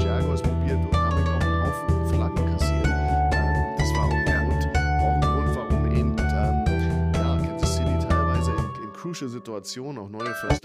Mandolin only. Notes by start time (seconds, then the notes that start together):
Already playing: E5
0.94 D5
1.11 C#5
1.26 C#5
1.41 D5
2.62 E5
2.85 F#5
3.33 A5
3.79 B5
3.95 B5
4.11 A5
4.27 A5
4.75 F#5
5.22 D5
6.18 F#5
6.66 G5
7.14 E5
7.63 E5
8.11 D5
8.35 C#5
10.20 D5
10.26 E5
10.50 F#5